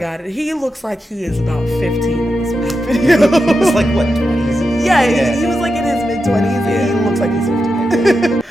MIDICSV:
0, 0, Header, 1, 4, 480
1, 0, Start_track
1, 0, Key_signature, -2, "major"
1, 0, Tempo, 864553
1, 708, Time_signature, 3, 2, 24, 8
1, 1183, Tempo, 824176
1, 4840, End_track
2, 0, Start_track
2, 0, Title_t, "Violin"
2, 0, Program_c, 0, 40
2, 709, Note_on_c, 0, 70, 48
2, 1416, Note_on_c, 0, 72, 42
2, 1425, Note_off_c, 0, 70, 0
2, 1660, Note_on_c, 0, 74, 41
2, 1668, Note_off_c, 0, 72, 0
2, 1904, Note_off_c, 0, 74, 0
2, 1920, Note_on_c, 0, 75, 45
2, 2149, Note_off_c, 0, 75, 0
2, 2152, Note_on_c, 0, 74, 44
2, 2396, Note_on_c, 0, 72, 43
2, 2405, Note_off_c, 0, 74, 0
2, 2629, Note_on_c, 0, 74, 49
2, 2638, Note_off_c, 0, 72, 0
2, 3101, Note_on_c, 0, 77, 54
2, 3110, Note_off_c, 0, 74, 0
2, 3583, Note_on_c, 0, 67, 52
2, 3591, Note_off_c, 0, 77, 0
2, 4296, Note_off_c, 0, 67, 0
2, 4300, Note_on_c, 0, 69, 46
2, 4539, Note_off_c, 0, 69, 0
2, 4547, Note_on_c, 0, 70, 51
2, 4782, Note_on_c, 0, 72, 52
2, 4791, Note_off_c, 0, 70, 0
2, 4840, Note_off_c, 0, 72, 0
2, 4840, End_track
3, 0, Start_track
3, 0, Title_t, "Grand piano"
3, 0, Program_c, 1, 0
3, 703, Note_on_c, 1, 34, 31
3, 800, Control_c, 1, 64, 127
3, 945, Note_on_c, 1, 62, 24
3, 949, Note_on_c, 1, 70, 25
3, 1158, Note_off_c, 1, 62, 0
3, 1160, Note_off_c, 1, 70, 0
3, 1184, Note_on_c, 1, 65, 23
3, 1187, Note_on_c, 1, 70, 23
3, 1401, Note_off_c, 1, 65, 0
3, 1402, Note_off_c, 1, 70, 0
3, 1420, Note_on_c, 1, 62, 22
3, 1424, Note_on_c, 1, 70, 26
3, 1639, Note_off_c, 1, 62, 0
3, 1641, Note_off_c, 1, 70, 0
3, 1655, Note_on_c, 1, 65, 25
3, 1660, Note_on_c, 1, 70, 25
3, 1878, Note_off_c, 1, 65, 0
3, 1881, Note_off_c, 1, 70, 0
3, 1901, Note_on_c, 1, 62, 21
3, 1904, Note_on_c, 1, 70, 24
3, 2122, Note_off_c, 1, 62, 0
3, 2123, Note_off_c, 1, 34, 0
3, 2124, Note_off_c, 1, 70, 0
3, 2139, Note_on_c, 1, 38, 35
3, 2158, Control_c, 1, 64, 0
3, 2270, Control_c, 1, 64, 127
3, 2384, Note_on_c, 1, 62, 22
3, 2386, Note_on_c, 1, 70, 26
3, 2601, Note_off_c, 1, 62, 0
3, 2602, Note_off_c, 1, 70, 0
3, 2623, Note_on_c, 1, 65, 24
3, 2627, Note_on_c, 1, 70, 29
3, 2839, Note_off_c, 1, 65, 0
3, 2841, Note_off_c, 1, 70, 0
3, 2859, Note_on_c, 1, 62, 23
3, 2859, Note_on_c, 1, 70, 28
3, 3076, Note_off_c, 1, 62, 0
3, 3076, Note_off_c, 1, 70, 0
3, 3105, Note_on_c, 1, 65, 27
3, 3106, Note_on_c, 1, 70, 31
3, 3318, Note_off_c, 1, 65, 0
3, 3319, Note_off_c, 1, 70, 0
3, 3344, Note_on_c, 1, 62, 23
3, 3348, Note_on_c, 1, 70, 26
3, 3551, Note_off_c, 1, 38, 0
3, 3557, Note_off_c, 1, 62, 0
3, 3560, Note_off_c, 1, 70, 0
3, 3584, Note_on_c, 1, 43, 37
3, 3588, Control_c, 1, 64, 0
3, 3668, Control_c, 1, 64, 127
3, 3827, Note_on_c, 1, 62, 28
3, 3827, Note_on_c, 1, 70, 28
3, 4038, Note_off_c, 1, 70, 0
3, 4039, Note_off_c, 1, 62, 0
3, 4060, Note_on_c, 1, 70, 27
3, 4061, Note_on_c, 1, 65, 24
3, 4277, Note_off_c, 1, 70, 0
3, 4278, Note_off_c, 1, 65, 0
3, 4295, Note_on_c, 1, 62, 26
3, 4295, Note_on_c, 1, 70, 31
3, 4518, Note_off_c, 1, 62, 0
3, 4518, Note_off_c, 1, 70, 0
3, 4543, Note_on_c, 1, 65, 31
3, 4546, Note_on_c, 1, 70, 34
3, 4760, Note_off_c, 1, 65, 0
3, 4762, Note_off_c, 1, 70, 0
3, 4783, Note_on_c, 1, 62, 29
3, 4786, Note_on_c, 1, 70, 30
3, 4840, Note_off_c, 1, 43, 0
3, 4840, Note_off_c, 1, 62, 0
3, 4840, Note_off_c, 1, 70, 0
3, 4840, End_track
4, 0, Start_track
4, 0, Title_t, "Cello"
4, 0, Program_c, 2, 42
4, 715, Note_on_c, 2, 58, 29
4, 3559, Note_off_c, 2, 58, 0
4, 3589, Note_on_c, 2, 58, 36
4, 4840, Note_off_c, 2, 58, 0
4, 4840, End_track
0, 0, End_of_file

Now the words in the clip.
god, he looks like he is about 15 in this music video. he was like what twenties? yeah, He, he was like in his mid 20s and he looks like he's 15. Exactly.